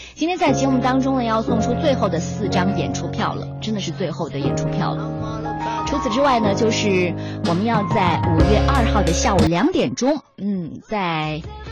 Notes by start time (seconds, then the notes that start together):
0.46 C#2 C#3 C#4 G#4 C5
0.50 F5
1.47 F1 F2 C#4 G#4 B4 D#5
1.58 F5
2.44 F#1 C#4 F#4
2.48 F#2 A#4
2.52 F5
4.41 C#4 G#4
4.45 D#2 D#3 A#4
4.50 D#5
5.45 G#5
5.60 A#5
5.78 D#6
5.94 C#6
6.10 C6
6.28 A#5
6.41 G#1 G#2 C4 F#4
6.45 G#4 D5
6.55 D#5
7.44 snare
7.74 C6, high tom
7.91 A#5, mid tom
8.07 mid tom
8.23 G#5, floor tom
8.38 C#2 C#3 C#4 G#4 C5, kick, crash
8.42 F5
8.75 closed hi-hat
9.07 closed hi-hat
9.37 F1 D#4 A4 C#5, snare, closed hi-hat
9.41 F5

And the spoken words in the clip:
今天在节目当中呢要送出最后的四张演出票了，真的是最后的演出票了。除此之外呢，就是我们要在五月二号的下午两点钟，嗯，在。